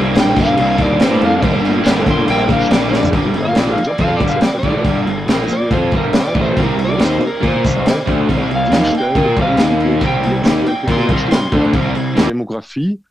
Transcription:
Already playing: C2 G2 D3 A#3 D4
0.00 G3
0.15 A#1 G2 D3 G3 A#3 D4, snare, crash
0.20 G5
0.36 G1 A#3 D4, kick, snare, crash
0.40 G3 F5
0.57 C2, crash
0.77 D#2 A#3 D4, kick, crash
0.81 G3 D5
1.00 G2 D3 G3 A#3 D4 C5, snare, crash
1.22 F2 F5, crash
1.42 G1 G2 D3 G3 A#3 D4, kick, crash
1.62 A#3 D4, crash
1.66 G3
1.84 G1 G2 D3 G3 A#3, snare, crash
1.88 D4
2.06 A#3 D4, kick, crash
2.10 G3 C6
2.28 A#1 G5, crash
2.49 G3 A#3 D4 F5, kick, crash
2.69 A#1 D3 G3 A#3 D4 D5, snare, crash
2.91 D5, snare
3.03 floor tom
3.13 G1 G2 D3 G3, kick, crash
3.34 G1 G2 D3, crash
3.45 F5
3.55 A#1 A#2 F3 A#3 D5, snare, crash
3.72 F5
3.78 muted overdriven electric guitar stroke, muted picked electric bass stroke, crash
3.87 D5
3.98 F2 F3 C4 F4 F5, kick, crash
4.17 D5, kick, crash
4.21 G1 G2 D3 G3
4.29 F5
4.41 D5, muted overdriven electric guitar stroke, muted picked electric bass stroke, snare, crash
4.59 D5
4.63 A1 A2 E3 A3, kick, crash
4.84 G1 G2 D3 G3, kick, crash
5.07 G1 G2 D3, crash
5.27 A#1 A#2 F3 A#3, snare, crash
5.49 D5, muted picked electric bass stroke, muted overdriven electric guitar stroke, crash
5.71 F2 F3 C4 F4 C5, kick, crash
5.91 G1 G2 D3 G3, kick, crash
5.97 A#4
6.13 muted picked electric bass stroke, muted overdriven electric guitar stroke, snare, crash
6.20 D5
6.35 A1 A2 E3 A3, kick, crash
6.41 C5
6.57 C2 C3 G3 C4, kick, crash
6.63 A#4
6.76 C2 C3 G3, crash
6.85 D5
6.98 D#2 D#3 A#3 D#4, snare, crash
7.06 C5
7.21 muted overdriven electric guitar stroke, muted picked electric bass stroke, crash
7.27 A#4
7.41 A#2 A#3 F4 A#4, kick, crash
7.48 C5
7.64 C2 C3 G3 C4, kick, crash
7.84 muted picked electric bass stroke, muted overdriven electric guitar stroke, snare, crash
8.06 D2 D3 A3 D4, kick, crash
8.28 C2 C3 G3 C4, kick, crash
8.49 C2 C3 G3, crash
8.55 F5
8.70 D#2 D#3 A#3 D#4, snare, crash
8.92 muted picked electric bass stroke, muted overdriven electric guitar stroke, crash
8.98 G5
9.15 A#2 A#3 F4 A#4, kick, crash
9.37 C2 C3 G3 C4, kick, crash
9.42 F5
9.57 D#2 D#3 A#3, snare, crash
9.61 D#4
9.80 crash
10.01 C2 C3 G3 C4, kick, crash
10.06 G5
10.21 C2 C3 G3, crash
10.43 D#2 D#3 A#3 D#4, snare, crash
10.64 muted picked electric bass stroke, muted overdriven electric guitar stroke, crash
10.68 G5
10.87 A#2 A#3 F4 A#4, kick, crash
10.92 C6
11.09 C2 C3 G3, kick, crash
11.13 C4
11.31 C6, muted picked electric bass stroke, muted overdriven electric guitar stroke, snare, crash
11.52 D2 D3 A3 D4, kick, crash
11.73 C2 C3 G3 C4, kick, crash
11.95 C2 C3 G3, crash
12.16 D#2 D#3 A#3 D#4, snare, crash

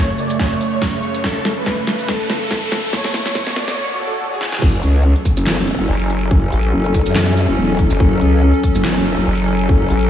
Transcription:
Already playing: F#2 C#3 A3 C#5, riser
0.18 D5, closed hi-hat, shaker
0.30 shaker
0.39 C#5, kick, snare, closed hi-hat
0.61 C#5, closed hi-hat, shaker
0.82 kick, snare, closed hi-hat
0.93 C#5
1.03 closed hi-hat
1.14 shaker
1.24 A4, kick, snare, closed hi-hat
1.45 snare, closed hi-hat
1.57 B4
1.66 kick, snare, closed hi-hat
1.87 B4, snare, closed hi-hat, shaker
1.99 shaker
2.09 A4, kick, snare, closed hi-hat
2.29 A4, snare, closed hi-hat
2.51 kick, snare, closed hi-hat
2.62 A4
2.72 snare, closed hi-hat
2.93 C#5, kick, snare, closed hi-hat
3.04 snare
3.14 snare, closed hi-hat
3.26 C#5, snare
3.35 kick, snare, closed hi-hat
3.47 snare
3.56 D5, snare, closed hi-hat, shaker
3.68 snare, shaker
3.77 C#5, swell
3.99 A4
4.31 G#4
4.41 snare
4.52 snare
4.62 F#1 F#3 C#4 A4, kick, crash
4.83 C#2, closed hi-hat
5.16 closed hi-hat
5.25 kick, closed hi-hat, shaker
5.37 F#1, shaker
5.46 snare, clap
5.68 closed hi-hat
5.79 F#1
5.89 F#1
6.10 closed hi-hat
6.31 F#1, kick
6.52 A1, closed hi-hat
6.73 F#1
6.85 closed hi-hat
6.94 kick, closed hi-hat, shaker
7.06 F#2, shaker
7.16 snare, clap
7.37 closed hi-hat, shaker
7.48 F#1
7.58 E1
7.79 kick, closed hi-hat
7.90 F#1, shaker
8.00 F#1, kick
8.21 C#2, closed hi-hat
8.54 closed hi-hat
8.63 kick, closed hi-hat, shaker
8.75 F#1, shaker
8.85 snare, clap
9.06 closed hi-hat
9.17 F#1
9.27 F#1
9.48 closed hi-hat
9.69 F#1, kick
9.90 A1, closed hi-hat

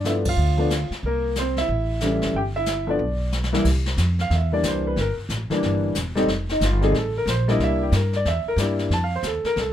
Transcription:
Already playing: G2
0.04 F3 A3 B3 D4 E4 E5, snare, hi-hat pedal
0.25 F5, kick, ride
0.29 F4
0.37 D2, brush sweep
0.58 F3 A3 B3 D4
0.70 snare, hi-hat pedal
0.90 muted upright bass stroke, snare
1.03 C2 A#3 A#4, brush sweep
1.35 C4 C5, snare, hi-hat pedal
1.57 E4 E5, snare
1.69 A1, brush sweep
2.00 E3 G3 A3 C#4, snare, hi-hat pedal
2.22 F#1, snare
2.34 G1 G5, brush sweep
2.38 G4
2.56 E4 E5
2.66 snare, hi-hat pedal
2.87 F3 A3 B3 D4 D5
2.99 B1, brush sweep
3.32 snare, hi-hat pedal
3.44 snare
3.52 C2 E3 G3 A#3 E4, snare
3.65 C2, brush sweep, kick, snare, crash
3.86 snare
3.97 F2, snare, hi-hat pedal
4.19 F5, snare
4.30 E2, brush sweep, snare
4.35 E5
4.52 E3 G3 A#3 D4 D5
4.63 C2, snare, hi-hat pedal
4.68 C5
4.87 B4
4.96 G1, brush sweep, snare
5.00 A#4
5.17 muted upright bass stroke
5.29 A1, snare, hi-hat pedal
5.50 E3 G3 A#3 D4, muted upright bass stroke, snare
5.63 G1, brush sweep, snare
5.95 E1, snare, hi-hat pedal
6.15 G3 A3 C4 D#4, snare
6.27 F1, brush sweep, snare
6.49 D#4, snare
6.61 G1 F4, snare, hi-hat pedal
6.81 G3 A3 C4 D#4 G#4, snare
6.92 A1, brush sweep, snare
6.97 A4
7.18 A#4
7.26 A#1, snare, hi-hat pedal
7.30 C5
7.48 G3 A#3 D4 E4 D#5, snare
7.59 C2, brush sweep, snare
7.64 E5
7.83 G4
7.92 G2 A#4, snare, hi-hat pedal
8.13 D5, snare
8.25 E2 E5, brush sweep, snare
8.46 A#4, muted upright bass stroke
8.56 G2 G3 A#3 D4 E4, snare, hi-hat pedal
8.79 snare
8.90 F2 A5, brush sweep, snare
9.04 F5
9.16 C5
9.23 D#2 A4, snare, hi-hat pedal
9.44 A#4, muted upright bass stroke, snare
9.56 C2 A4, brush sweep, snare

